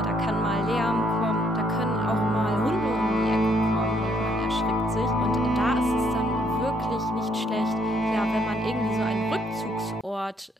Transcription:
<<
  \new Staff \with { instrumentName = "Cello" } { \time 4/4 \key e \phrygian \tempo 4 = 48 e4. gis8 a4 a8. r16 | b4. r8 a4 a8. r16 | }
  \new Staff \with { instrumentName = "Synth drone" } { \clef bass \time 4/4 \key e \phrygian <a,, a,>1~ | <a,, a,>1 | }
>>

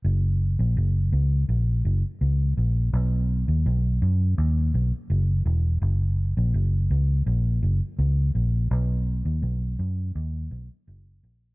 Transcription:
\new Staff \with { instrumentName = "Fingered electric bass" } { \clef bass \time 4/4 \key fis \mixolydian \tempo 4 = 83 fis,,8. ais,,16 fis,,8 cis,8 ais,,8 fis,,16 r16 cis,8 ais,,8 | b,,8. dis,16 b,,8 fis,8 dis,8 b,,16 r16 fis,,8 e,,8 | fis,,8. ais,,16 fis,,8 cis,8 ais,,8 fis,,16 r16 cis,8 ais,,8 | b,,8. dis,16 b,,8 fis,8 dis,8 b,,16 r16 fis,,8 ais,,8 | }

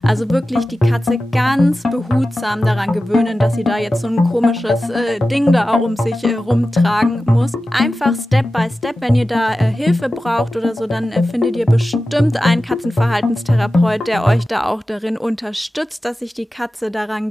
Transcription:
\new Staff \with { instrumentName = "Synth arpeggio sound" } { \clef bass \time 4/4 \key c \phrygian \tempo 4 = 116 bes,8 f8 bes8 bes,8 bes8 bes,8 f8 bes8 | bes,8 bes8 bes,8 f8 bes8 bes,8 bes8 bes,8 | f8 bes8 bes,8 bes8 bes,8 f8 bes8 bes,8 | bes8 bes,8 f8 bes8 bes,8 f'8 bes8 bes8 |
bes,8 f8 f'8 bes,8 bes8 bes,8 f8 f'8 | bes,8 bes8 bes,8 f8 f'8 bes,8 bes8 bes,8 | f8 f'8 bes,8 bes8 bes,8 f8 f'8 bes,8 | }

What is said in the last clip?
Also wirklich die Katze ganz behutsam daran gewöhnen, dass sie da jetzt so ein komisches äh, Ding da um sich äh, rumtragen muss. Einfach Step by Step, wenn ihr da äh, Hilfe braucht oder so, dann äh, findet ihr bestimmt einen Katzenverhaltenstherapeut, der euch da auch darin unterstützt, dass sich die Katze daran